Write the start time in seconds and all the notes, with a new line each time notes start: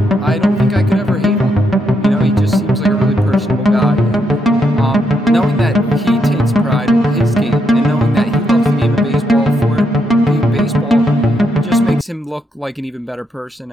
0.11 G3
0.27 C3
0.43 G#3
0.60 C3
0.76 G#2
0.92 G3
1.08 C3
1.24 G#3
1.40 C3
1.56 G#2
1.72 G3
1.88 C3
2.04 G#3
2.20 C3
2.37 G#2
2.53 G3
2.69 C3
2.85 G#3
3.01 C3
3.17 G#2
3.33 G3
3.50 C3
3.65 G#3
3.82 D3
3.98 A#2
4.14 G#3
4.30 D3
4.46 A#3
4.62 D3
4.78 A#2
4.94 G#3
5.10 D3
5.27 A#3
5.43 D3
5.59 A#2
5.75 G#3
5.91 D3
6.07 A#3
6.23 D3
6.40 A#2
6.56 G#3
6.72 D3
6.88 A#3
7.04 D3
7.20 A#2
7.36 G#3
7.52 D3
7.69 A#3
7.85 D3
8.01 A#2
8.17 G#3
8.33 D3
8.49 A#3
8.65 D3
8.81 A#2
8.98 G#3
9.14 D3
9.30 A#3
9.46 D3
9.62 A#2
9.78 G#3
9.94 D3
10.10 A#3
10.27 D3
10.43 A#2
10.59 G#3
10.75 D3
10.91 A#3
11.07 D3
11.23 A#2
11.40 G#3
11.56 D3
11.72 A#3
11.88 D3